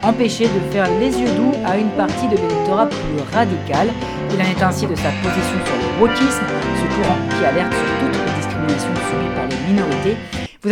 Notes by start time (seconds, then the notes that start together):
0.02 D2 D3 F#3 A3 C4 F#4, kick, ride
0.16 C2
0.30 A1
0.43 C2 D3 A3 C4 F#4, kick, snare, hi-hat pedal, ride
0.71 ride
0.84 B1 D3 A3 C4 F#4 A4, kick, ride
1.12 F#4, snare, ride
1.25 A1 D3 A3 C4 D4 F#4, kick, snare, hi-hat pedal, ride
1.53 A3, ride
1.66 G1 G2 F3 G3 B3 D4 G4, kick, ride
1.94 D4, muted upright bass stroke
2.08 F1 G2 F3 B3 D4 F4, kick, snare, hi-hat pedal, ride
2.36 A4, ride
2.49 E1 E3 C4 D4 G#4, kick, ride
2.77 D4, muted upright bass stroke
2.90 G#1 E3 G#3 C4 D4 G4 G#4, kick, snare, hi-hat pedal, ride
3.18 ride
3.32 G1 G2 F3 G3 B3 D4 G4, kick, ride
3.73 B1 G2 F3 B3 D4, kick, snare, hi-hat pedal, ride
4.01 F#3 A3 C4 D4 A4, ride
4.14 D2 D3 A3 C4 F#4
4.28 snare
4.42 snare
4.55 F#2 D3 A3 C4 F#4, hi-hat pedal, high tom
4.69 high tom
4.83 high tom
4.97 G2 F3 B3 D4, kick, snare, crash
5.24 B3 D4 F4 G4 B4 F5, kick, crash
5.38 F2 G2 F3 B3 D4, hi-hat pedal
5.65 F3 B3 D4 F4 G4 D5, muted upright bass stroke, ride
5.79 E2 G2 F3 B3 D4, kick, snare
6.06 D3 F3 B3 G4 D5 F5 B5, kick
6.20 D2 G2 F3 B3 D4, kick, hi-hat pedal, ride
6.45 E3 G3 A#3 B3 C4 D4 F4 G4 B4 D5 G5, ride
6.59 C2 C3 E3 G3 A#3 G4 C5 E5 A#5, kick, ride
6.63 A#3 E4
6.76 snare
6.87 E3 G3 A#3 C4 G4 C5 E5 A#5, snare
7.02 G1 C3 G3 A3 A#3 E4 F4 A#4 D5 A5, kick, hi-hat pedal, ride
7.28 A#3 E4 G4 A#4 C5 G5, ride
7.44 E1 C3 G3 A#3 E4, kick
7.69 E3 G3 A#3 C4 E4 G4 A#4 C5 G5, kick, crash
7.85 F1 C3 E3 G3 A#3 C4 E4 G4, hi-hat pedal
8.12 B3 D4 F4 G4 B4 D5 G5, snare
8.26 G1 G2 F3 G3 B3 D4 G4, kick, snare, ride
8.53 B3 D4 F4 G4 B4 F5, kick
8.68 A1 G2 F3 B3 D4, kick, snare, hi-hat pedal, ride
8.94 F3 B3 D4 F4 G4 B4 D5 G5, kick, ride
9.09 B1 G2 F3 B3 D4, kick
9.35 F3 B3 D4 G4
9.50 C#2 G2 F3 B3 D4, kick, hi-hat pedal, ride
9.77 F3 G3 B3 D4 G4, ride
9.89 D2 G2 F3 B3 D4 G4, kick, ride
9.93 B3 D4
10.18 muted upright bass stroke
10.32 E2 G2 F3 B3 D4, kick, hi-hat pedal, ride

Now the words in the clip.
empêché de faire les yeux doux à une partie de l'électorat plus radical. Il en est ainsi de sa position sur le wokisme, ce courant qui a l'air sur toutes les discriminations subies par les minorités. Vous